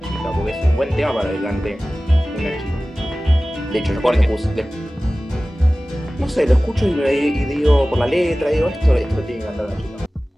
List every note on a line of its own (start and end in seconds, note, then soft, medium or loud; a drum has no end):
0.03 0.17 B1 loud
0.03 0.18 G2 medium
0.03 0.18 D3 medium
0.03 0.18 E3 medium
0.03 0.18 G3 medium
0.03 0.17 B3 medium
0.03 0.16 E4 medium
0.03 0.19 B5 loud
0.17 0.32 B1 loud
0.17 0.30 E3 soft
0.17 0.32 G3 soft
0.17 0.33 B3 medium
0.17 0.32 E4 medium
0.17 0.34 A5 loud
0.32 0.46 E1 medium
0.32 0.47 E3 medium
0.32 0.47 G3 medium
0.32 0.47 B3 medium
0.32 0.45 E4 medium
0.32 0.47 G5 loud
0.47 0.61 E3 medium
0.47 0.62 G3 medium
0.47 0.62 B3 medium
0.47 0.62 E4 medium
0.47 0.64 E5 loud
0.47 muted upright bass stroke medium
0.61 0.75 D2 loud
0.61 0.76 D3 medium
0.61 0.76 F#3 medium
0.61 0.77 A3 medium
0.61 0.76 B3 medium
0.61 0.74 F#4 medium
0.61 0.78 D5 loud
0.75 0.90 A3 soft
0.75 0.91 B3 medium
0.75 0.90 F#4 medium
0.75 0.91 B4 loud
0.75 muted upright bass stroke medium
0.90 1.05 A2 loud
0.90 1.05 F#3 medium
0.90 1.06 A3 medium
0.90 1.07 B3 medium
0.90 1.04 F#4 medium
0.90 1.06 A4 loud
1.05 1.20 A3 soft
1.05 1.21 B3 medium
1.05 1.21 E4 loud
1.05 1.20 F#4 medium
1.05 muted upright bass stroke medium
1.20 1.34 F#2 loud
1.20 1.35 D3 medium
1.20 1.35 F#3 medium
1.20 1.36 A3 medium
1.20 1.35 B3 medium
1.20 1.34 D4 loud
1.20 1.32 F#4 medium
1.33 1.49 F#2 loud
1.33 1.48 A3 soft
1.33 1.50 B3 medium
1.33 1.64 D4 loud
1.33 1.49 F#4 medium
1.48 1.63 F#1 loud
1.48 1.64 F#3 medium
1.48 1.64 A3 medium
1.48 1.64 B3 medium
1.48 1.62 F#4 medium
1.63 1.80 A3 soft
1.63 1.80 B3 medium
1.63 1.78 F#4 medium
1.63 muted upright bass stroke medium
1.79 1.93 G1 medium
1.79 1.94 G2 medium
1.79 1.94 D3 medium
1.79 1.94 E3 medium
1.79 1.94 G3 loud
1.79 1.93 B3 medium
1.79 1.91 E4 loud
1.93 2.05 E3 medium
1.93 2.06 G3 medium
1.93 2.07 B3 medium
1.93 2.08 E4 medium
1.93 muted upright bass stroke medium
2.06 2.21 D2 loud
2.06 2.22 E3 medium
2.06 2.22 G3 medium
2.06 2.21 B3 medium
2.06 2.24 E4 medium
2.06 2.19 E4 medium
2.21 2.36 E3 soft
2.21 2.37 G3 soft
2.21 2.37 B3 medium
2.21 2.37 E4 medium
2.25 2.39 D4 medium
2.36 2.51 B1 loud
2.36 2.51 G2 medium
2.36 2.52 D3 medium
2.36 2.52 E3 medium
2.36 2.52 G3 medium
2.36 2.51 B3 medium
2.36 2.50 E4 medium
2.36 2.53 A4 loud
2.51 2.66 B1 medium
2.51 2.65 E3 soft
2.51 2.66 G3 medium
2.51 2.67 B3 medium
2.51 2.66 E4 soft
2.51 2.79 G4 loud
2.66 2.80 E1 medium
2.66 2.81 E3 medium
2.66 2.82 G3 medium
2.66 2.81 B3 medium
2.66 2.79 E4 medium
2.80 2.95 E3 soft
2.80 2.95 G3 soft
2.80 2.96 B3 medium
2.80 2.96 E4 medium
2.80 muted upright bass stroke medium
2.95 3.10 G1 medium
2.95 3.10 G2 medium
2.95 3.11 D3 medium
2.95 3.11 E3 medium
2.95 3.10 G3 medium
2.95 3.10 B3 medium
2.95 3.12 E4 loud
2.95 3.08 E4 medium
3.09 3.23 E3 soft
3.09 3.25 G3 medium
3.09 3.25 B3 medium
3.09 3.25 E4 medium
3.09 3.27 G4 loud
3.09 muted upright bass stroke medium
3.25 3.39 D2 loud
3.25 3.40 E3 medium
3.25 3.40 G3 medium
3.25 3.38 B3 medium
3.25 3.40 E4 medium
3.25 3.37 E4 medium
3.38 3.53 E3 soft
3.38 3.54 G3 medium
3.38 3.54 B3 medium
3.38 3.54 E4 medium
3.38 3.55 E4 medium
3.53 3.68 B1 loud
3.53 3.69 G2 medium
3.53 3.69 D3 medium
3.53 3.69 E3 medium
3.53 3.69 G3 medium
3.53 3.67 B3 medium
3.53 3.70 D4 loud
3.53 3.67 E4 medium
3.68 3.83 B1 medium
3.68 3.82 E3 soft
3.68 3.83 G3 soft
3.68 3.84 B3 medium
3.68 3.83 E4 medium
3.68 3.85 E4 medium
3.83 3.97 E1 medium
3.83 3.98 E3 medium
3.83 3.99 G3 medium
3.83 3.98 B3 medium
3.83 3.99 D4 medium
3.83 3.96 E4 medium
3.98 4.14 G3 soft
3.98 4.13 B3 medium
3.98 4.13 E4 medium
3.98 4.83 E4 medium
3.98 muted upright bass stroke medium
4.02 4.12 E3 soft
4.12 4.27 C2 loud
4.12 4.28 C3 medium
4.12 4.28 E3 medium
4.12 4.28 A3 medium
4.12 4.27 E4 medium
4.12 4.26 G4 medium
4.27 4.42 A3 soft
4.27 4.42 E4 medium
4.27 4.42 G4 medium
4.27 muted upright bass stroke medium
4.41 4.56 G2 loud
4.41 4.57 E3 medium
4.41 4.57 A3 medium
4.41 4.56 E4 medium
4.41 4.54 G4 medium
4.55 4.71 A3 medium
4.55 4.71 E4 medium
4.55 4.71 G4 medium
4.55 muted upright bass stroke medium
4.71 4.85 E2 loud
4.71 4.86 C3 medium
4.71 4.86 E3 medium
4.71 4.87 A3 loud
4.71 4.87 E4 medium
4.71 4.85 G4 medium
4.86 4.99 E2 medium
4.86 5.00 A3 medium
4.86 5.00 E4 medium
4.86 5.01 G4 medium
5.00 5.14 A1 loud
5.00 5.15 E3 medium
5.00 5.15 A3 medium
5.00 5.14 E4 medium
5.00 5.12 G4 medium
5.14 5.30 A3 medium
5.14 5.30 E4 medium
5.14 5.29 G4 medium
5.14 muted upright bass stroke medium
5.29 5.43 G1 medium
5.29 5.44 G2 medium
5.29 5.45 D3 medium
5.29 5.45 E3 medium
5.29 5.44 G3 loud
5.29 5.44 B3 loud
5.29 5.42 G4 loud
5.43 5.57 E3 medium
5.43 5.58 G3 medium
5.43 5.60 B3 medium
5.43 5.59 G4 medium
5.43 muted upright bass stroke medium
5.58 5.73 D2 loud
5.58 5.74 E3 medium
5.58 5.74 G3 medium
5.58 5.73 B3 medium
5.58 5.71 G4 medium
5.73 5.88 E3 soft
5.73 5.88 G3 medium
5.73 5.89 B3 medium
5.73 5.88 G4 medium
5.88 6.02 B1 loud
5.88 6.03 G2 medium
5.88 6.03 D3 medium
5.88 6.03 E3 medium
5.88 6.04 G3 medium
5.88 6.03 B3 loud
5.88 6.01 G4 loud
6.03 6.16 B1 medium
6.03 6.16 E3 medium
6.03 6.17 G3 medium
6.03 6.18 B3 medium
6.03 6.18 G4 medium
6.17 6.31 E1 medium
6.17 6.32 E3 medium
6.17 6.33 G3 medium
6.17 6.32 B3 medium
6.17 6.31 G4 medium
6.32 6.46 E3 medium
6.32 6.47 G3 medium
6.32 6.48 B3 medium
6.32 6.47 G4 medium
6.32 muted upright bass stroke medium
6.46 6.60 C2 loud
6.46 6.61 C3 medium
6.46 6.62 E3 medium
6.46 6.62 A3 loud
6.46 6.62 E4 loud
6.46 6.61 G4 loud
6.61 6.77 A3 medium
6.61 6.77 E4 medium
6.61 6.76 G4 medium
6.61 muted upright bass stroke medium
6.75 6.89 G2 loud
6.75 6.91 E3 medium
6.75 6.92 A3 medium
6.75 6.91 E4 medium
6.75 6.92 E4 medium
6.80 6.90 G4 medium
6.91 7.05 A3 soft
6.91 7.06 D4 medium
6.91 7.06 E4 soft
6.91 7.05 G4 medium
6.91 muted upright bass stroke medium
7.05 7.19 E2 loud
7.05 7.20 C3 medium
7.05 7.20 E3 medium
7.05 7.21 A3 medium
7.05 7.21 E4 medium
7.05 7.19 G4 medium
7.05 7.20 A4 loud
7.20 7.33 E2 medium
7.20 7.35 A3 soft
7.20 7.35 E4 soft
7.20 7.35 G4 soft
7.20 7.48 G4 loud
7.34 7.48 A1 medium
7.34 7.49 E3 medium
7.34 7.50 A3 medium
7.34 7.49 E4 medium
7.34 7.47 G4 medium
7.48 7.65 A3 soft
7.48 7.64 E4 medium
7.48 7.64 G4 medium
7.48 muted upright bass stroke medium
7.64 7.78 C2 loud
7.64 7.79 C3 medium
7.64 7.79 E3 medium
7.64 7.80 A3 medium
7.64 7.79 E4 loud
7.64 7.79 E4 medium
7.64 7.77 G4 medium
7.78 7.94 E4 medium
7.78 7.93 G4 medium
7.78 7.93 G4 loud
7.82 7.93 A3 soft
7.93 8.07 G2 loud
7.93 8.08 E3 medium
7.93 8.08 A3 medium
7.93 8.08 E4 medium
7.93 8.09 E4 medium
7.93 8.07 G4 medium
8.08 8.23 A3 soft
8.08 8.25 E4 loud
8.08 8.24 E4 soft
8.08 8.23 G4 medium
8.08 muted upright bass stroke medium
8.23 8.36 E2 loud
8.23 8.37 C3 medium
8.23 8.38 E3 medium
8.23 8.38 A3 medium
8.23 8.40 D4 loud
8.23 8.38 E4 medium
8.23 8.37 G4 medium
8.37 8.51 E2 medium
8.37 8.52 A3 soft
8.37 8.53 E4 medium
8.37 8.53 E4 soft
8.37 8.52 G4 medium
8.52 8.65 A1 medium
8.52 8.67 E3 medium
8.52 8.67 A3 medium
8.52 8.68 D4 loud
8.52 8.68 E4 medium
8.52 8.66 G4 medium
8.67 8.81 A3 medium
8.67 9.51 E4 medium
8.67 8.81 E4 medium
8.67 8.82 G4 medium
8.67 muted upright bass stroke medium
8.80 8.95 C2 loud
8.80 8.95 C3 medium
8.80 8.96 E3 medium
8.80 8.96 A3 medium
8.80 8.96 E4 medium
8.80 8.94 G4 medium
8.95 9.10 A3 soft
8.95 9.10 E4 medium
8.95 9.10 G4 medium
8.95 muted upright bass stroke medium
9.09 9.24 G2 loud
9.09 9.25 E3 medium
9.09 9.25 A3 medium
9.09 9.25 E4 medium
9.09 9.23 G4 medium
9.24 9.39 A3 medium
9.24 9.40 E4 medium
9.24 9.39 G4 medium
9.24 muted upright bass stroke medium
9.39 9.53 E2 medium
9.39 9.54 C3 medium
9.39 9.55 E3 medium
9.39 9.55 A3 medium
9.39 9.53 E4 medium
9.39 9.52 G4 medium
9.53 9.68 E2 medium
9.53 9.69 A3 medium
9.53 9.69 E4 medium
9.53 9.68 G4 medium
9.68 9.82 F#1 medium
9.68 9.83 E3 medium
9.68 9.84 A3 medium
9.68 9.83 E4 medium
9.68 9.81 G4 medium
9.82 9.99 A3 medium
9.82 9.99 E4 medium
9.82 9.98 G4 medium
9.82 muted upright bass stroke medium
9.98 10.06 G1 medium
9.98 10.06 G2 medium
9.98 10.06 D3 medium
9.98 10.06 E3 loud
9.98 10.06 G3 medium
9.98 10.06 B3 loud
9.98 10.06 G4 loud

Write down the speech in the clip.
chica, porque es un buen tema para que cante una chica. De hecho, yo cuando no sé, lo escucho y, me, digo por la letra, digo, esto, esto lo tiene que cantar una chica.